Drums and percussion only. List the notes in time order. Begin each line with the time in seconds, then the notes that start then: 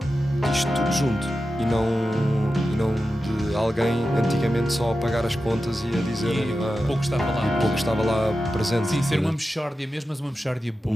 0.01 kick, ride
0.43 kick, ride
0.68 snare
0.86 snare, ride
1.28 ride
1.70 kick, ride
2.13 snare, ride
2.55 snare, ride
2.97 ride
3.21 snare
3.39 kick, ride
3.82 ride
4.24 snare, ride
4.66 ride
5.08 kick, ride
5.31 kick
5.50 snare, ride
5.92 snare, open hi-hat
6.17 snare
6.35 snare, ride
6.59 snare
6.76 kick, ride
7.19 kick, ride
7.43 snare
7.61 snare, ride
8.03 ride
8.45 kick, ride
8.88 snare, ride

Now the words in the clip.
disto tudo junto. E não, e não de alguém antigamente só a pagar as contas e a dizer E ah, pouco estava lá e presente. pouco estava lá presente. Sim, ser Eh, uma mexórdia mesmo, mas uma mexórdia boa.